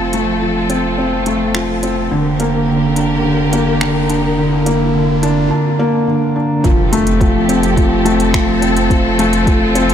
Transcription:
Already playing: sub bass F1, felt piano F3 A3 C4, string section F3 C4 F4 A4, riser
0.13 felt piano A3, closed hi-hat
0.42 felt piano F3
0.70 felt piano C4, closed hi-hat
0.98 felt piano C4
1.26 felt piano A3, closed hi-hat
1.55 felt piano F3, finger snap
1.83 felt piano C4, closed hi-hat
2.11 sub bass F1, string section D3 A#3 G4 A#4, felt piano D3
2.40 felt piano A#3, closed hi-hat
2.68 felt piano D3
2.96 felt piano D4, closed hi-hat
3.25 felt piano D3
3.53 felt piano A#3, closed hi-hat
3.81 felt piano D3, finger snap
4.10 felt piano D4, closed hi-hat
4.38 felt piano D3
4.66 felt piano A#3, closed hi-hat
4.95 felt piano D3
5.23 felt piano D4, closed hi-hat
5.51 felt piano D4
5.79 felt piano A#3
6.07 felt piano D3
6.36 felt piano D4
6.63 sub bass F1, string section F3 C4 G4 A4, felt piano F3, kick, closed hi-hat, impact
6.93 felt piano A3, closed hi-hat
7.07 closed hi-hat
7.20 felt piano F3, kick, closed hi-hat
7.49 felt piano C4, closed hi-hat
7.63 closed hi-hat
7.77 felt piano F3, kick, closed hi-hat
8.05 felt piano A3, closed hi-hat
8.20 closed hi-hat
8.34 felt piano F3, finger snap, kick, closed hi-hat
8.62 felt piano C4, closed hi-hat
8.77 closed hi-hat
8.90 felt piano F3, string section F4, kick, closed hi-hat
9.19 felt piano A3, closed hi-hat
9.33 closed hi-hat
9.47 felt piano F3, kick, closed hi-hat
9.75 felt piano C4, closed hi-hat
9.90 closed hi-hat

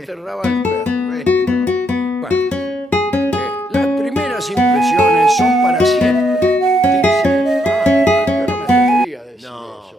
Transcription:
0.44 nylon-string guitar B3
0.65 nylon-string guitar A4
0.86 nylon-string guitar B3
1.26 nylon-string guitar F#4
1.47 nylon-string guitar B3
1.67 nylon-string guitar F#4
1.89 nylon-string guitar B3
2.31 nylon-string guitar F#4
2.51 nylon-string guitar C#4
2.92 nylon-string guitar G#4
3.13 nylon-string guitar C#4
3.33 nylon-string guitar G#4
3.74 nylon-string guitar C#4
4.16 nylon-string guitar G#4
4.55 nylon-string guitar B3, flute F#5
4.76 flute G#5
4.99 nylon-string guitar A4
5.38 nylon-string guitar B3, flute F#5
5.79 nylon-string guitar F#4, flute D#5
6.01 nylon-string guitar B3
6.14 flute E5
6.20 flute D#5
6.42 nylon-string guitar F#4
6.60 flute F#5
6.84 nylon-string guitar C#4
7.03 nylon-string guitar G#4, flute E5
7.25 nylon-string guitar C#4, flute C#5
7.44 flute D#5
7.64 nylon-string guitar G#4, flute E5
7.86 nylon-string guitar C#4
8.07 nylon-string guitar G#4
8.27 nylon-string guitar C#4
8.48 nylon-string guitar G#4
8.68 nylon-string guitar B3, flute F#5
8.88 flute G#5

